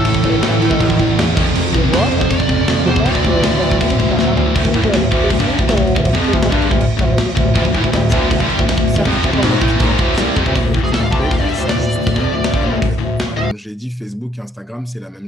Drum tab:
CC |x-x-x-x-x-x-x-x-|x-x-x-x-x-x-x-x-|x-x-x-x-x-x-----|x-x-x-x-x-x-x-x-|
HH |----------------|----------------|----------------|----------------|
SD |----o-------o---|----o-------o---|----o-------o---|----o-------o---|
FT |----------------|----------------|--------------o-|----------------|
BD |ooo----oooo---o-|--o----oooo----o|ooo----oooo-----|oooo--o-oo-o-o-o|

CC |x-x-x-x-x-x-x-x-|x-x-x-x-x-x-x-x-|x-x-x-x-x-x-x-x-|----------------|
HH |----------------|----------------|----------------|o---o---o---o---|
SD |----o-------o---|----o-------o---|----o-------o---|----o-------o---|
FT |----------------|----------------|----------------|----------------|
BD |oo-o-o-o--o---o-|oooo--o-oo-o-o-o|o-oo--o-o-o---oo|o-o---o-o-------|

CC |----------------|
HH |o---o---o---o---|
SD |----o-------o---|
FT |----------------|
BD |oo---o--o-------|